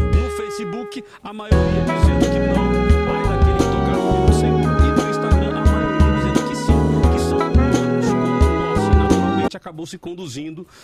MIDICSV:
0, 0, Header, 1, 10, 480
1, 0, Start_track
1, 0, Tempo, 689655
1, 1057, Time_signature, 4, 2, 24, 8
1, 6599, End_track
2, 0, Start_track
2, 0, Title_t, "String section"
2, 0, Program_c, 0, 48
2, 1061, Note_on_c, 0, 56, 82
2, 1062, Note_on_c, 0, 80, 88
2, 2472, Note_off_c, 0, 56, 0
2, 2473, Note_off_c, 0, 80, 0
2, 2498, Note_on_c, 0, 64, 82
2, 2498, Note_on_c, 0, 78, 90
2, 2968, Note_off_c, 0, 64, 0
2, 2968, Note_off_c, 0, 78, 0
2, 2975, Note_on_c, 0, 68, 75
2, 2976, Note_on_c, 0, 80, 82
2, 3916, Note_off_c, 0, 68, 0
2, 3917, Note_off_c, 0, 80, 0
2, 3942, Note_on_c, 0, 71, 81
2, 3942, Note_on_c, 0, 83, 89
2, 4878, Note_off_c, 0, 83, 0
2, 4879, Note_off_c, 0, 71, 0
2, 4896, Note_on_c, 0, 68, 76
2, 4900, Note_on_c, 0, 80, 88
2, 5600, Note_off_c, 0, 68, 0
2, 5601, Note_off_c, 0, 80, 0
2, 5621, Note_on_c, 0, 83, 83
2, 5622, Note_on_c, 0, 71, 78
2, 6321, Note_off_c, 0, 83, 0
2, 6322, Note_off_c, 0, 71, 0
2, 6336, Note_on_c, 0, 70, 81
2, 6336, Note_on_c, 0, 82, 89
2, 6599, Note_off_c, 0, 70, 0
2, 6599, Note_off_c, 0, 82, 0
2, 6599, End_track
3, 0, Start_track
3, 0, Title_t, "Tenor saxophone"
3, 0, Program_c, 1, 66
3, 0, Note_on_c, 1, 68, 80
3, 824, Note_off_c, 1, 68, 0
3, 1311, Note_on_c, 1, 64, 92
3, 1432, Note_on_c, 1, 61, 105
3, 1442, Note_off_c, 1, 64, 0
3, 1789, Note_on_c, 1, 68, 100
3, 1800, Note_off_c, 1, 61, 0
3, 2276, Note_on_c, 1, 67, 105
3, 2286, Note_off_c, 1, 68, 0
3, 2759, Note_on_c, 1, 66, 104
3, 2769, Note_off_c, 1, 67, 0
3, 3237, Note_on_c, 1, 63, 97
3, 3247, Note_off_c, 1, 66, 0
3, 3716, Note_on_c, 1, 61, 81
3, 3727, Note_off_c, 1, 63, 0
3, 3832, Note_on_c, 1, 63, 87
3, 3842, Note_off_c, 1, 61, 0
3, 4663, Note_off_c, 1, 63, 0
3, 5152, Note_on_c, 1, 64, 92
3, 5202, Note_off_c, 1, 64, 0
3, 5272, Note_on_c, 1, 61, 97
3, 5553, Note_off_c, 1, 61, 0
3, 5581, Note_on_c, 1, 70, 77
3, 5632, Note_on_c, 1, 68, 93
3, 5642, Note_off_c, 1, 70, 0
3, 6111, Note_on_c, 1, 67, 100
3, 6121, Note_off_c, 1, 68, 0
3, 6599, Note_off_c, 1, 67, 0
3, 6599, End_track
4, 0, Start_track
4, 0, Title_t, "Clean electric guitar"
4, 0, Program_c, 2, 27
4, 1050, Note_on_c, 2, 61, 75
4, 1057, Note_on_c, 2, 68, 79
4, 1064, Note_on_c, 2, 71, 93
4, 1164, Note_off_c, 2, 71, 0
4, 1175, Note_off_c, 2, 68, 0
4, 1180, Note_off_c, 2, 61, 0
4, 1414, Note_on_c, 2, 71, 58
4, 1423, Note_on_c, 2, 68, 51
4, 1429, Note_on_c, 2, 61, 43
4, 1514, Note_off_c, 2, 71, 0
4, 1519, Note_off_c, 2, 68, 0
4, 1522, Note_off_c, 2, 61, 0
4, 1774, Note_on_c, 2, 61, 76
4, 1781, Note_on_c, 2, 68, 73
4, 1788, Note_on_c, 2, 71, 79
4, 1888, Note_off_c, 2, 71, 0
4, 1898, Note_off_c, 2, 68, 0
4, 1902, Note_off_c, 2, 61, 0
4, 2138, Note_on_c, 2, 71, 73
4, 2146, Note_on_c, 2, 68, 71
4, 2152, Note_on_c, 2, 61, 67
4, 2249, Note_off_c, 2, 61, 0
4, 2253, Note_off_c, 2, 68, 0
4, 2259, Note_off_c, 2, 71, 0
4, 2734, Note_on_c, 2, 58, 52
4, 2742, Note_on_c, 2, 64, 61
4, 2748, Note_on_c, 2, 67, 63
4, 2835, Note_off_c, 2, 58, 0
4, 2839, Note_off_c, 2, 64, 0
4, 2842, Note_off_c, 2, 67, 0
4, 2973, Note_on_c, 2, 57, 72
4, 2981, Note_on_c, 2, 63, 72
4, 2987, Note_on_c, 2, 68, 78
4, 3090, Note_off_c, 2, 68, 0
4, 3099, Note_off_c, 2, 63, 0
4, 3102, Note_off_c, 2, 57, 0
4, 3332, Note_on_c, 2, 68, 54
4, 3340, Note_on_c, 2, 63, 51
4, 3347, Note_on_c, 2, 57, 43
4, 3433, Note_off_c, 2, 68, 0
4, 3437, Note_off_c, 2, 63, 0
4, 3441, Note_off_c, 2, 57, 0
4, 3692, Note_on_c, 2, 57, 67
4, 3699, Note_on_c, 2, 63, 73
4, 3705, Note_on_c, 2, 68, 79
4, 3806, Note_off_c, 2, 68, 0
4, 3814, Note_off_c, 2, 63, 0
4, 3821, Note_off_c, 2, 57, 0
4, 3932, Note_on_c, 2, 57, 73
4, 3939, Note_on_c, 2, 63, 74
4, 3945, Note_on_c, 2, 68, 76
4, 4044, Note_off_c, 2, 68, 0
4, 4053, Note_off_c, 2, 63, 0
4, 4060, Note_off_c, 2, 57, 0
4, 4170, Note_on_c, 2, 57, 60
4, 4179, Note_on_c, 2, 63, 56
4, 4185, Note_on_c, 2, 69, 72
4, 4272, Note_off_c, 2, 57, 0
4, 4276, Note_off_c, 2, 63, 0
4, 4279, Note_off_c, 2, 69, 0
4, 4650, Note_on_c, 2, 57, 50
4, 4657, Note_on_c, 2, 63, 56
4, 4664, Note_on_c, 2, 68, 64
4, 4751, Note_off_c, 2, 57, 0
4, 4755, Note_off_c, 2, 63, 0
4, 4758, Note_off_c, 2, 68, 0
4, 4889, Note_on_c, 2, 61, 81
4, 4898, Note_on_c, 2, 64, 78
4, 4904, Note_on_c, 2, 68, 77
4, 5005, Note_off_c, 2, 68, 0
4, 5014, Note_off_c, 2, 64, 0
4, 5018, Note_off_c, 2, 61, 0
4, 5248, Note_on_c, 2, 68, 57
4, 5256, Note_on_c, 2, 64, 51
4, 5264, Note_on_c, 2, 61, 38
4, 5350, Note_off_c, 2, 68, 0
4, 5354, Note_off_c, 2, 64, 0
4, 5357, Note_off_c, 2, 61, 0
4, 5609, Note_on_c, 2, 61, 63
4, 5617, Note_on_c, 2, 64, 70
4, 5622, Note_on_c, 2, 68, 78
4, 5721, Note_off_c, 2, 68, 0
4, 5729, Note_off_c, 2, 64, 0
4, 5737, Note_off_c, 2, 61, 0
4, 5849, Note_on_c, 2, 61, 75
4, 5855, Note_on_c, 2, 64, 76
4, 5861, Note_on_c, 2, 68, 87
4, 5960, Note_off_c, 2, 68, 0
4, 5972, Note_off_c, 2, 64, 0
4, 5977, Note_off_c, 2, 61, 0
4, 6091, Note_on_c, 2, 61, 63
4, 6097, Note_on_c, 2, 64, 66
4, 6104, Note_on_c, 2, 70, 70
4, 6190, Note_off_c, 2, 61, 0
4, 6193, Note_off_c, 2, 64, 0
4, 6196, Note_off_c, 2, 70, 0
4, 6565, Note_on_c, 2, 58, 65
4, 6572, Note_on_c, 2, 64, 63
4, 6599, Note_off_c, 2, 58, 0
4, 6599, Note_off_c, 2, 64, 0
4, 6599, End_track
5, 0, Start_track
5, 0, Title_t, "Tine electric piano"
5, 0, Program_c, 3, 4
5, 0, Control_c, 3, 64, 127
5, 0, Note_on_c, 3, 47, 65
5, 0, Note_on_c, 3, 59, 57
5, 0, Note_on_c, 3, 63, 62
5, 0, Note_on_c, 3, 70, 59
5, 0, Note_on_c, 3, 73, 69
5, 102, Control_c, 3, 64, 0
5, 104, Note_off_c, 3, 63, 0
5, 104, Note_off_c, 3, 70, 0
5, 105, Note_off_c, 3, 73, 0
5, 107, Note_off_c, 3, 47, 0
5, 109, Note_off_c, 3, 59, 0
5, 1052, Note_on_c, 3, 52, 83
5, 1053, Note_on_c, 3, 59, 77
5, 1057, Note_on_c, 3, 66, 72
5, 1058, Note_on_c, 3, 68, 80
5, 1060, Note_on_c, 3, 73, 99
5, 1167, Control_c, 3, 64, 127
5, 1741, Note_off_c, 3, 52, 0
5, 1742, Note_off_c, 3, 59, 0
5, 1743, Note_off_c, 3, 66, 0
5, 1744, Note_off_c, 3, 68, 0
5, 1745, Note_off_c, 3, 73, 0
5, 2493, Note_on_c, 3, 54, 81
5, 2496, Note_on_c, 3, 61, 70
5, 2498, Note_on_c, 3, 64, 72
5, 2498, Note_on_c, 3, 67, 73
5, 2503, Note_on_c, 3, 70, 87
5, 2508, Control_c, 3, 64, 0
5, 2634, Control_c, 3, 64, 127
5, 2687, Note_off_c, 3, 54, 0
5, 2689, Note_off_c, 3, 61, 0
5, 2690, Note_off_c, 3, 64, 0
5, 2690, Note_off_c, 3, 67, 0
5, 2693, Note_off_c, 3, 70, 0
5, 2730, Note_on_c, 3, 54, 78
5, 2732, Note_on_c, 3, 61, 69
5, 2736, Note_on_c, 3, 64, 70
5, 2736, Note_on_c, 3, 67, 69
5, 2740, Note_on_c, 3, 70, 85
5, 2905, Note_off_c, 3, 54, 0
5, 2906, Note_off_c, 3, 61, 0
5, 2908, Note_off_c, 3, 64, 0
5, 2908, Note_off_c, 3, 67, 0
5, 2910, Note_off_c, 3, 70, 0
5, 2969, Note_on_c, 3, 51, 71
5, 2972, Note_on_c, 3, 57, 66
5, 2975, Note_on_c, 3, 61, 63
5, 2977, Note_on_c, 3, 66, 63
5, 2979, Note_on_c, 3, 68, 82
5, 2988, Control_c, 3, 64, 0
5, 3110, Control_c, 3, 64, 127
5, 3658, Note_off_c, 3, 51, 0
5, 3659, Note_off_c, 3, 57, 0
5, 3661, Note_off_c, 3, 61, 0
5, 3662, Note_off_c, 3, 66, 0
5, 3663, Note_off_c, 3, 68, 0
5, 4649, Note_on_c, 3, 51, 97
5, 4650, Note_on_c, 3, 57, 89
5, 4654, Note_on_c, 3, 61, 89
5, 4657, Note_on_c, 3, 66, 91
5, 4661, Note_on_c, 3, 68, 98
5, 4823, Note_off_c, 3, 51, 0
5, 4824, Note_off_c, 3, 57, 0
5, 4826, Note_off_c, 3, 61, 0
5, 4827, Note_off_c, 3, 66, 0
5, 4829, Note_off_c, 3, 68, 0
5, 4890, Note_on_c, 3, 52, 85
5, 4892, Note_on_c, 3, 59, 77
5, 4895, Note_on_c, 3, 61, 82
5, 4897, Note_on_c, 3, 66, 83
5, 4899, Note_on_c, 3, 68, 93
5, 4904, Control_c, 3, 64, 0
5, 5042, Control_c, 3, 64, 127
5, 5576, Note_off_c, 3, 52, 0
5, 5577, Note_off_c, 3, 59, 0
5, 5579, Note_off_c, 3, 61, 0
5, 5580, Note_off_c, 3, 66, 0
5, 5581, Note_off_c, 3, 68, 0
5, 6326, Note_on_c, 3, 54, 76
5, 6327, Note_on_c, 3, 61, 74
5, 6330, Note_on_c, 3, 64, 76
5, 6332, Note_on_c, 3, 67, 74
5, 6335, Note_on_c, 3, 70, 81
5, 6342, Control_c, 3, 64, 0
5, 6476, Control_c, 3, 64, 127
5, 6521, Note_off_c, 3, 54, 0
5, 6521, Note_off_c, 3, 61, 0
5, 6523, Note_off_c, 3, 64, 0
5, 6524, Note_off_c, 3, 67, 0
5, 6525, Note_off_c, 3, 70, 0
5, 6567, Note_on_c, 3, 54, 75
5, 6570, Note_on_c, 3, 61, 71
5, 6572, Note_on_c, 3, 64, 74
5, 6574, Note_on_c, 3, 67, 70
5, 6577, Note_on_c, 3, 70, 89
5, 6599, Note_off_c, 3, 54, 0
5, 6599, Note_off_c, 3, 61, 0
5, 6599, Note_off_c, 3, 64, 0
5, 6599, Note_off_c, 3, 67, 0
5, 6599, Note_off_c, 3, 70, 0
5, 6599, End_track
6, 0, Start_track
6, 0, Title_t, "Tonewheel organ"
6, 0, Program_c, 4, 16
6, 1061, Note_on_c, 4, 59, 64
6, 1062, Note_on_c, 4, 56, 77
6, 1062, Note_on_c, 4, 78, 60
6, 1063, Note_on_c, 4, 52, 69
6, 1063, Note_on_c, 4, 61, 60
6, 2486, Note_off_c, 4, 56, 0
6, 2486, Note_off_c, 4, 59, 0
6, 2486, Note_off_c, 4, 78, 0
6, 2487, Note_off_c, 4, 52, 0
6, 2498, Note_on_c, 4, 70, 75
6, 2499, Note_on_c, 4, 54, 66
6, 2499, Note_on_c, 4, 64, 56
6, 2500, Note_on_c, 4, 55, 55
6, 2962, Note_off_c, 4, 61, 0
6, 2973, Note_off_c, 4, 54, 0
6, 2973, Note_off_c, 4, 70, 0
6, 2974, Note_off_c, 4, 55, 0
6, 2974, Note_off_c, 4, 64, 0
6, 2981, Note_on_c, 4, 61, 62
6, 2982, Note_on_c, 4, 51, 70
6, 2982, Note_on_c, 4, 57, 66
6, 2982, Note_on_c, 4, 71, 78
6, 2982, Note_on_c, 4, 78, 67
6, 4878, Note_off_c, 4, 51, 0
6, 4878, Note_off_c, 4, 57, 0
6, 4878, Note_off_c, 4, 61, 0
6, 4896, Note_on_c, 4, 59, 61
6, 4897, Note_on_c, 4, 61, 61
6, 4899, Note_on_c, 4, 52, 72
6, 6306, Note_off_c, 4, 71, 0
6, 6306, Note_off_c, 4, 78, 0
6, 6318, Note_off_c, 4, 59, 0
6, 6319, Note_off_c, 4, 52, 0
6, 6333, Note_on_c, 4, 54, 62
6, 6334, Note_on_c, 4, 70, 76
6, 6337, Note_on_c, 4, 55, 62
6, 6337, Note_on_c, 4, 64, 62
6, 6599, Note_off_c, 4, 54, 0
6, 6599, Note_off_c, 4, 55, 0
6, 6599, Note_off_c, 4, 61, 0
6, 6599, Note_off_c, 4, 64, 0
6, 6599, Note_off_c, 4, 70, 0
6, 6599, End_track
7, 0, Start_track
7, 0, Title_t, "Fingered electric bass"
7, 0, Program_c, 5, 33
7, 0, Note_on_c, 5, 34, 77
7, 77, Note_off_c, 5, 34, 0
7, 1059, Note_on_c, 5, 28, 102
7, 1261, Note_off_c, 5, 28, 0
7, 1414, Note_on_c, 5, 35, 89
7, 1988, Note_off_c, 5, 35, 0
7, 2261, Note_on_c, 5, 32, 96
7, 2463, Note_off_c, 5, 32, 0
7, 2499, Note_on_c, 5, 30, 94
7, 2600, Note_off_c, 5, 30, 0
7, 2617, Note_on_c, 5, 37, 90
7, 2719, Note_off_c, 5, 37, 0
7, 2860, Note_on_c, 5, 37, 96
7, 2961, Note_off_c, 5, 37, 0
7, 2980, Note_on_c, 5, 39, 108
7, 3284, Note_off_c, 5, 39, 0
7, 4179, Note_on_c, 5, 37, 95
7, 4381, Note_off_c, 5, 37, 0
7, 4658, Note_on_c, 5, 39, 93
7, 4860, Note_off_c, 5, 39, 0
7, 4898, Note_on_c, 5, 40, 119
7, 5100, Note_off_c, 5, 40, 0
7, 5254, Note_on_c, 5, 47, 92
7, 5825, Note_off_c, 5, 47, 0
7, 6097, Note_on_c, 5, 44, 91
7, 6298, Note_off_c, 5, 44, 0
7, 6336, Note_on_c, 5, 42, 96
7, 6436, Note_off_c, 5, 42, 0
7, 6457, Note_on_c, 5, 43, 70
7, 6556, Note_off_c, 5, 43, 0
7, 6599, End_track
8, 0, Start_track
8, 0, Title_t, "Muted clean electric guitar strokes"
8, 1173, Note_on_c, 9, 29, 46
8, 1242, Note_off_c, 9, 29, 0
8, 1295, Note_on_c, 9, 29, 33
8, 1364, Note_off_c, 9, 29, 0
8, 1654, Note_on_c, 9, 29, 41
8, 1724, Note_off_c, 9, 29, 0
8, 1897, Note_on_c, 9, 29, 40
8, 1966, Note_off_c, 9, 29, 0
8, 2018, Note_on_c, 9, 29, 34
8, 2088, Note_off_c, 9, 29, 0
8, 2257, Note_on_c, 9, 29, 37
8, 2327, Note_off_c, 9, 29, 0
8, 2375, Note_on_c, 9, 29, 44
8, 2444, Note_off_c, 9, 29, 0
8, 2857, Note_on_c, 9, 29, 35
8, 2927, Note_off_c, 9, 29, 0
8, 3098, Note_on_c, 9, 29, 41
8, 3168, Note_off_c, 9, 29, 0
8, 3213, Note_on_c, 9, 29, 47
8, 3283, Note_off_c, 9, 29, 0
8, 3575, Note_on_c, 9, 29, 46
8, 3645, Note_off_c, 9, 29, 0
8, 3814, Note_on_c, 9, 29, 44
8, 3884, Note_off_c, 9, 29, 0
8, 4053, Note_on_c, 9, 29, 43
8, 4122, Note_off_c, 9, 29, 0
8, 4411, Note_on_c, 9, 29, 34
8, 4480, Note_off_c, 9, 29, 0
8, 4773, Note_on_c, 9, 29, 44
8, 4843, Note_off_c, 9, 29, 0
8, 5013, Note_on_c, 9, 29, 37
8, 5083, Note_off_c, 9, 29, 0
8, 5131, Note_on_c, 9, 29, 42
8, 5201, Note_off_c, 9, 29, 0
8, 5492, Note_on_c, 9, 29, 38
8, 5561, Note_off_c, 9, 29, 0
8, 5729, Note_on_c, 9, 29, 37
8, 5799, Note_off_c, 9, 29, 0
8, 5968, Note_on_c, 9, 29, 47
8, 6038, Note_off_c, 9, 29, 0
8, 6599, End_track
9, 0, Start_track
9, 0, Title_t, "Muted fingered electric bass strokes"
9, 2141, Note_on_c, 9, 29, 50
9, 2211, Note_off_c, 9, 29, 0
9, 4061, Note_on_c, 9, 29, 49
9, 4131, Note_off_c, 9, 29, 0
9, 5980, Note_on_c, 9, 29, 47
9, 6049, Note_off_c, 9, 29, 0
9, 6599, End_track
10, 0, Start_track
10, 0, Title_t, "Drums"
10, 89, Note_on_c, 9, 49, 69
10, 92, Note_on_c, 9, 36, 85
10, 159, Note_off_c, 9, 49, 0
10, 161, Note_off_c, 9, 36, 0
10, 1056, Note_on_c, 9, 36, 103
10, 1056, Note_on_c, 9, 49, 89
10, 1064, Note_on_c, 9, 62, 35
10, 1126, Note_off_c, 9, 36, 0
10, 1126, Note_off_c, 9, 49, 0
10, 1133, Note_off_c, 9, 62, 0
10, 1301, Note_on_c, 9, 42, 77
10, 1302, Note_on_c, 9, 62, 51
10, 1370, Note_off_c, 9, 42, 0
10, 1371, Note_off_c, 9, 62, 0
10, 1413, Note_on_c, 9, 36, 93
10, 1422, Note_on_c, 9, 42, 50
10, 1482, Note_off_c, 9, 36, 0
10, 1491, Note_off_c, 9, 42, 0
10, 1534, Note_on_c, 9, 63, 74
10, 1535, Note_on_c, 9, 42, 76
10, 1544, Note_on_c, 9, 38, 122
10, 1604, Note_off_c, 9, 42, 0
10, 1604, Note_off_c, 9, 63, 0
10, 1614, Note_off_c, 9, 38, 0
10, 1769, Note_on_c, 9, 42, 67
10, 1780, Note_on_c, 9, 64, 68
10, 1838, Note_off_c, 9, 42, 0
10, 1849, Note_off_c, 9, 64, 0
10, 1903, Note_on_c, 9, 42, 50
10, 1973, Note_off_c, 9, 42, 0
10, 2015, Note_on_c, 9, 36, 89
10, 2019, Note_on_c, 9, 62, 50
10, 2020, Note_on_c, 9, 42, 83
10, 2085, Note_off_c, 9, 36, 0
10, 2089, Note_off_c, 9, 62, 0
10, 2090, Note_off_c, 9, 42, 0
10, 2253, Note_on_c, 9, 42, 73
10, 2322, Note_off_c, 9, 42, 0
10, 2379, Note_on_c, 9, 36, 86
10, 2449, Note_off_c, 9, 36, 0
10, 2498, Note_on_c, 9, 42, 98
10, 2503, Note_on_c, 9, 63, 65
10, 2507, Note_on_c, 9, 38, 118
10, 2568, Note_off_c, 9, 42, 0
10, 2573, Note_off_c, 9, 63, 0
10, 2577, Note_off_c, 9, 38, 0
10, 2622, Note_on_c, 9, 63, 49
10, 2692, Note_off_c, 9, 63, 0
10, 2738, Note_on_c, 9, 63, 66
10, 2739, Note_on_c, 9, 46, 65
10, 2807, Note_off_c, 9, 63, 0
10, 2809, Note_off_c, 9, 46, 0
10, 2975, Note_on_c, 9, 42, 87
10, 2977, Note_on_c, 9, 36, 98
10, 3044, Note_off_c, 9, 42, 0
10, 3046, Note_off_c, 9, 36, 0
10, 3220, Note_on_c, 9, 42, 74
10, 3223, Note_on_c, 9, 62, 47
10, 3290, Note_off_c, 9, 42, 0
10, 3293, Note_off_c, 9, 62, 0
10, 3334, Note_on_c, 9, 36, 88
10, 3344, Note_on_c, 9, 42, 50
10, 3404, Note_off_c, 9, 36, 0
10, 3413, Note_off_c, 9, 42, 0
10, 3455, Note_on_c, 9, 63, 79
10, 3458, Note_on_c, 9, 42, 82
10, 3468, Note_on_c, 9, 38, 108
10, 3525, Note_off_c, 9, 63, 0
10, 3528, Note_off_c, 9, 42, 0
10, 3537, Note_off_c, 9, 38, 0
10, 3693, Note_on_c, 9, 42, 73
10, 3699, Note_on_c, 9, 36, 91
10, 3700, Note_on_c, 9, 64, 62
10, 3762, Note_off_c, 9, 42, 0
10, 3769, Note_off_c, 9, 36, 0
10, 3770, Note_off_c, 9, 64, 0
10, 3935, Note_on_c, 9, 36, 82
10, 3937, Note_on_c, 9, 62, 53
10, 3937, Note_on_c, 9, 64, 66
10, 3941, Note_on_c, 9, 42, 89
10, 4005, Note_off_c, 9, 36, 0
10, 4007, Note_off_c, 9, 62, 0
10, 4007, Note_off_c, 9, 64, 0
10, 4011, Note_off_c, 9, 42, 0
10, 4173, Note_on_c, 9, 42, 79
10, 4176, Note_on_c, 9, 36, 96
10, 4177, Note_on_c, 9, 64, 70
10, 4242, Note_off_c, 9, 42, 0
10, 4246, Note_off_c, 9, 36, 0
10, 4247, Note_off_c, 9, 64, 0
10, 4418, Note_on_c, 9, 42, 102
10, 4419, Note_on_c, 9, 63, 68
10, 4427, Note_on_c, 9, 38, 112
10, 4488, Note_off_c, 9, 42, 0
10, 4489, Note_off_c, 9, 63, 0
10, 4497, Note_off_c, 9, 38, 0
10, 4538, Note_on_c, 9, 63, 46
10, 4607, Note_off_c, 9, 63, 0
10, 4655, Note_on_c, 9, 63, 74
10, 4656, Note_on_c, 9, 36, 93
10, 4660, Note_on_c, 9, 46, 65
10, 4724, Note_off_c, 9, 63, 0
10, 4726, Note_off_c, 9, 36, 0
10, 4730, Note_off_c, 9, 46, 0
10, 4896, Note_on_c, 9, 36, 98
10, 4896, Note_on_c, 9, 42, 83
10, 4900, Note_on_c, 9, 62, 38
10, 4965, Note_off_c, 9, 36, 0
10, 4966, Note_off_c, 9, 42, 0
10, 4970, Note_off_c, 9, 62, 0
10, 5137, Note_on_c, 9, 62, 49
10, 5142, Note_on_c, 9, 42, 75
10, 5206, Note_off_c, 9, 62, 0
10, 5211, Note_off_c, 9, 42, 0
10, 5251, Note_on_c, 9, 36, 90
10, 5321, Note_off_c, 9, 36, 0
10, 5370, Note_on_c, 9, 63, 76
10, 5377, Note_on_c, 9, 42, 79
10, 5386, Note_on_c, 9, 38, 116
10, 5440, Note_off_c, 9, 63, 0
10, 5446, Note_off_c, 9, 42, 0
10, 5456, Note_off_c, 9, 38, 0
10, 5611, Note_on_c, 9, 42, 72
10, 5615, Note_on_c, 9, 64, 67
10, 5680, Note_off_c, 9, 42, 0
10, 5684, Note_off_c, 9, 64, 0
10, 5743, Note_on_c, 9, 42, 45
10, 5813, Note_off_c, 9, 42, 0
10, 5852, Note_on_c, 9, 36, 78
10, 5855, Note_on_c, 9, 62, 52
10, 5859, Note_on_c, 9, 42, 88
10, 5921, Note_off_c, 9, 36, 0
10, 5924, Note_off_c, 9, 62, 0
10, 5929, Note_off_c, 9, 42, 0
10, 6090, Note_on_c, 9, 42, 77
10, 6159, Note_off_c, 9, 42, 0
10, 6214, Note_on_c, 9, 36, 94
10, 6283, Note_off_c, 9, 36, 0
10, 6332, Note_on_c, 9, 42, 101
10, 6337, Note_on_c, 9, 63, 67
10, 6341, Note_on_c, 9, 38, 115
10, 6402, Note_off_c, 9, 42, 0
10, 6407, Note_off_c, 9, 63, 0
10, 6411, Note_off_c, 9, 38, 0
10, 6456, Note_on_c, 9, 63, 46
10, 6526, Note_off_c, 9, 63, 0
10, 6570, Note_on_c, 9, 46, 64
10, 6571, Note_on_c, 9, 63, 73
10, 6599, Note_off_c, 9, 46, 0
10, 6599, Note_off_c, 9, 63, 0
10, 6599, End_track
0, 0, End_of_file